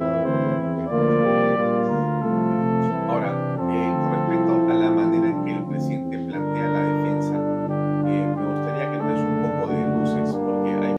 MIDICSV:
0, 0, Header, 1, 6, 480
1, 0, Start_track
1, 0, Key_signature, -1, "major"
1, 0, Tempo, 656455
1, 662, Time_signature, 4, 2, 24, 8
1, 1624, Tempo, 681818
1, 4519, Key_signature, -2, "minor"
1, 5464, Tempo, 660066
1, 7858, End_track
2, 0, Start_track
2, 0, Title_t, "Cornet"
2, 0, Program_c, 0, 56
2, 0, Note_on_c, 0, 76, 66
2, 154, Note_off_c, 0, 76, 0
2, 183, Note_on_c, 0, 72, 56
2, 418, Note_off_c, 0, 72, 0
2, 647, Note_on_c, 0, 74, 80
2, 1344, Note_off_c, 0, 74, 0
2, 1379, Note_on_c, 0, 70, 49
2, 1620, Note_on_c, 0, 69, 54
2, 1631, Note_off_c, 0, 70, 0
2, 2340, Note_on_c, 0, 67, 48
2, 2350, Note_off_c, 0, 69, 0
2, 2575, Note_off_c, 0, 67, 0
2, 2579, Note_on_c, 0, 69, 61
2, 4008, Note_off_c, 0, 69, 0
2, 4519, Note_on_c, 0, 70, 62
2, 5199, Note_off_c, 0, 70, 0
2, 5233, Note_on_c, 0, 69, 42
2, 5463, Note_off_c, 0, 69, 0
2, 5473, Note_on_c, 0, 67, 49
2, 5709, Note_off_c, 0, 67, 0
2, 5725, Note_on_c, 0, 65, 48
2, 5956, Note_off_c, 0, 65, 0
2, 5964, Note_on_c, 0, 67, 50
2, 6429, Note_on_c, 0, 69, 56
2, 6440, Note_off_c, 0, 67, 0
2, 6908, Note_off_c, 0, 69, 0
2, 6918, Note_on_c, 0, 66, 53
2, 7381, Note_off_c, 0, 66, 0
2, 7395, Note_on_c, 0, 62, 45
2, 7858, Note_off_c, 0, 62, 0
2, 7858, End_track
3, 0, Start_track
3, 0, Title_t, "Flugelhorn"
3, 0, Program_c, 1, 56
3, 0, Note_on_c, 1, 64, 50
3, 658, Note_off_c, 1, 64, 0
3, 662, Note_on_c, 1, 65, 41
3, 897, Note_off_c, 1, 65, 0
3, 912, Note_on_c, 1, 67, 49
3, 1142, Note_off_c, 1, 67, 0
3, 1150, Note_on_c, 1, 65, 49
3, 1889, Note_off_c, 1, 65, 0
3, 2104, Note_on_c, 1, 64, 43
3, 2345, Note_on_c, 1, 62, 43
3, 2356, Note_off_c, 1, 64, 0
3, 2589, Note_on_c, 1, 60, 38
3, 2600, Note_off_c, 1, 62, 0
3, 4282, Note_off_c, 1, 60, 0
3, 4523, Note_on_c, 1, 62, 38
3, 5439, Note_off_c, 1, 62, 0
3, 5468, Note_on_c, 1, 62, 38
3, 5944, Note_off_c, 1, 62, 0
3, 5953, Note_on_c, 1, 62, 34
3, 6424, Note_off_c, 1, 62, 0
3, 6438, Note_on_c, 1, 62, 35
3, 6903, Note_off_c, 1, 62, 0
3, 6907, Note_on_c, 1, 62, 32
3, 7384, Note_on_c, 1, 58, 37
3, 7395, Note_off_c, 1, 62, 0
3, 7858, Note_off_c, 1, 58, 0
3, 7858, End_track
4, 0, Start_track
4, 0, Title_t, "French horn"
4, 0, Program_c, 2, 60
4, 0, Note_on_c, 2, 60, 47
4, 641, Note_off_c, 2, 60, 0
4, 659, Note_on_c, 2, 58, 44
4, 1130, Note_off_c, 2, 58, 0
4, 1141, Note_on_c, 2, 58, 34
4, 1448, Note_off_c, 2, 58, 0
4, 1628, Note_on_c, 2, 57, 39
4, 2105, Note_on_c, 2, 60, 37
4, 2115, Note_off_c, 2, 57, 0
4, 2585, Note_off_c, 2, 60, 0
4, 2589, Note_on_c, 2, 60, 35
4, 3015, Note_off_c, 2, 60, 0
4, 3073, Note_on_c, 2, 64, 43
4, 3802, Note_on_c, 2, 62, 42
4, 3813, Note_off_c, 2, 64, 0
4, 4036, Note_off_c, 2, 62, 0
4, 4041, Note_on_c, 2, 60, 39
4, 4510, Note_off_c, 2, 60, 0
4, 4521, Note_on_c, 2, 62, 38
4, 5438, Note_off_c, 2, 62, 0
4, 5471, Note_on_c, 2, 62, 35
4, 5946, Note_off_c, 2, 62, 0
4, 5956, Note_on_c, 2, 62, 34
4, 6435, Note_on_c, 2, 57, 37
4, 6445, Note_off_c, 2, 62, 0
4, 6791, Note_off_c, 2, 57, 0
4, 6914, Note_on_c, 2, 57, 34
4, 7389, Note_on_c, 2, 55, 36
4, 7399, Note_off_c, 2, 57, 0
4, 7858, Note_off_c, 2, 55, 0
4, 7858, End_track
5, 0, Start_track
5, 0, Title_t, "Trombone"
5, 0, Program_c, 3, 57
5, 0, Note_on_c, 3, 52, 48
5, 538, Note_off_c, 3, 52, 0
5, 662, Note_on_c, 3, 53, 48
5, 1139, Note_on_c, 3, 55, 40
5, 1150, Note_off_c, 3, 53, 0
5, 1453, Note_off_c, 3, 55, 0
5, 1623, Note_on_c, 3, 53, 38
5, 2099, Note_on_c, 3, 52, 40
5, 2110, Note_off_c, 3, 53, 0
5, 2580, Note_off_c, 3, 52, 0
5, 2584, Note_on_c, 3, 53, 43
5, 4261, Note_off_c, 3, 53, 0
5, 4518, Note_on_c, 3, 50, 39
5, 5436, Note_off_c, 3, 50, 0
5, 5468, Note_on_c, 3, 50, 33
5, 5944, Note_off_c, 3, 50, 0
5, 5955, Note_on_c, 3, 50, 40
5, 6425, Note_off_c, 3, 50, 0
5, 6436, Note_on_c, 3, 50, 38
5, 6902, Note_off_c, 3, 50, 0
5, 6912, Note_on_c, 3, 50, 41
5, 7378, Note_off_c, 3, 50, 0
5, 7389, Note_on_c, 3, 50, 41
5, 7858, Note_off_c, 3, 50, 0
5, 7858, End_track
6, 0, Start_track
6, 0, Title_t, "Tuba"
6, 0, Program_c, 4, 58
6, 0, Note_on_c, 4, 41, 43
6, 181, Note_on_c, 4, 38, 49
6, 192, Note_off_c, 4, 41, 0
6, 412, Note_off_c, 4, 38, 0
6, 417, Note_on_c, 4, 40, 42
6, 655, Note_off_c, 4, 40, 0
6, 661, Note_on_c, 4, 38, 48
6, 897, Note_off_c, 4, 38, 0
6, 905, Note_on_c, 4, 36, 46
6, 1138, Note_off_c, 4, 36, 0
6, 1142, Note_on_c, 4, 34, 44
6, 1373, Note_off_c, 4, 34, 0
6, 1378, Note_on_c, 4, 38, 44
6, 1621, Note_on_c, 4, 36, 43
6, 1631, Note_off_c, 4, 38, 0
6, 1857, Note_off_c, 4, 36, 0
6, 1861, Note_on_c, 4, 48, 42
6, 2092, Note_off_c, 4, 48, 0
6, 2096, Note_on_c, 4, 36, 44
6, 2335, Note_off_c, 4, 36, 0
6, 2343, Note_on_c, 4, 48, 37
6, 2582, Note_off_c, 4, 48, 0
6, 2587, Note_on_c, 4, 41, 46
6, 2827, Note_on_c, 4, 38, 39
6, 2837, Note_off_c, 4, 41, 0
6, 3071, Note_on_c, 4, 36, 33
6, 3082, Note_off_c, 4, 38, 0
6, 3302, Note_off_c, 4, 36, 0
6, 3306, Note_on_c, 4, 34, 39
6, 3554, Note_on_c, 4, 33, 43
6, 3565, Note_off_c, 4, 34, 0
6, 3790, Note_off_c, 4, 33, 0
6, 3795, Note_on_c, 4, 36, 35
6, 4031, Note_off_c, 4, 36, 0
6, 4035, Note_on_c, 4, 38, 38
6, 4270, Note_off_c, 4, 38, 0
6, 4274, Note_on_c, 4, 40, 31
6, 4509, Note_off_c, 4, 40, 0
6, 4513, Note_on_c, 4, 31, 39
6, 6308, Note_off_c, 4, 31, 0
6, 6431, Note_on_c, 4, 30, 41
6, 7366, Note_off_c, 4, 30, 0
6, 7387, Note_on_c, 4, 31, 40
6, 7858, Note_off_c, 4, 31, 0
6, 7858, End_track
0, 0, End_of_file